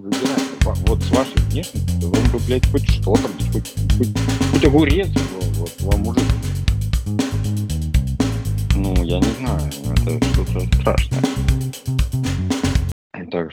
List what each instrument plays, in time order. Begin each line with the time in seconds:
0.12 snare
0.25 snare
0.37 snare
0.61 fingered electric bass F1, kick, closed hi-hat
0.75 closed hi-hat
0.87 fingered electric bass F1, kick, closed hi-hat
1.00 snare, closed hi-hat
1.13 snare
1.25 closed hi-hat
1.37 fingered electric bass G#1, kick, closed hi-hat
1.50 closed hi-hat
1.63 closed hi-hat
1.75 fingered electric bass F1, closed hi-hat
1.88 fingered electric bass F2, closed hi-hat
2.01 closed hi-hat
2.13 fingered electric bass A1, snare
2.25 kick, closed hi-hat
2.38 fingered electric bass F#1, open hi-hat
2.51 closed hi-hat
2.63 fingered electric bass G#1, kick, closed hi-hat
2.77 closed hi-hat
2.89 fingered electric bass G#1, kick, closed hi-hat
3.02 closed hi-hat
3.15 snare
3.27 closed hi-hat
3.40 fingered electric bass A#1, closed hi-hat
3.52 closed hi-hat
3.65 closed hi-hat
3.77 fingered electric bass G#1, closed hi-hat
3.90 fingered electric bass G#2, kick, closed hi-hat
4.03 closed hi-hat
4.15 fingered electric bass A1, snare
4.28 snare
4.40 fingered electric bass F#1, snare
4.53 snare
4.65 fingered electric bass F1, kick, closed hi-hat
4.78 closed hi-hat
4.90 kick, closed hi-hat
5.03 fingered electric bass G1, closed hi-hat
5.16 snare
5.28 closed hi-hat
5.41 fingered electric bass G#1, closed hi-hat
5.53 closed hi-hat
5.66 closed hi-hat
5.78 fingered electric bass F1, closed hi-hat
5.91 fingered electric bass F2, kick, closed hi-hat
6.04 closed hi-hat
6.17 fingered electric bass A1, snare
6.29 kick, closed hi-hat
6.42 fingered electric bass F#1, snare, closed hi-hat
6.55 closed hi-hat
6.68 fingered electric bass G#1, kick, closed hi-hat
6.81 closed hi-hat
6.93 kick, closed hi-hat
7.06 fingered electric bass G#2, closed hi-hat
7.19 snare
7.31 fingered electric bass G#1, closed hi-hat
7.44 fingered electric bass G#2, closed hi-hat
7.56 closed hi-hat
7.69 fingered electric bass D#2, closed hi-hat
7.81 closed hi-hat
7.94 fingered electric bass C2, kick, closed hi-hat
8.07 closed hi-hat
8.19 fingered electric bass A1, snare
8.32 closed hi-hat
8.45 fingered electric bass G#1, closed hi-hat
8.58 closed hi-hat
8.70 fingered electric bass A#1, kick, closed hi-hat
8.84 closed hi-hat
8.96 kick, closed hi-hat
9.09 fingered electric bass C2, closed hi-hat
9.22 snare
9.34 closed hi-hat
9.46 fingered electric bass D2, closed hi-hat
9.59 closed hi-hat
9.71 closed hi-hat
9.83 fingered electric bass A#1, closed hi-hat
9.96 fingered electric bass A#2, kick, closed hi-hat
10.09 closed hi-hat
10.22 fingered electric bass B1, snare
10.34 kick, closed hi-hat
10.46 fingered electric bass A#1, closed hi-hat
10.59 closed hi-hat
10.72 fingered electric bass C2, kick, closed hi-hat
10.85 closed hi-hat
10.98 kick, closed hi-hat
11.11 fingered electric bass C3, snare, closed hi-hat
11.24 snare
11.36 fingered electric bass C2, closed hi-hat
11.48 fingered electric bass C3, kick, closed hi-hat
11.60 closed hi-hat
11.73 closed hi-hat
11.85 fingered electric bass C3, closed hi-hat
11.98 kick, closed hi-hat
12.12 fingered electric bass C3, closed hi-hat
12.25 fingered electric bass F#1, snare
12.38 fingered electric bass F#2
12.50 snare
12.63 fingered electric bass F#1, snare
12.75 fingered electric bass F1, kick, closed hi-hat
12.89 closed hi-hat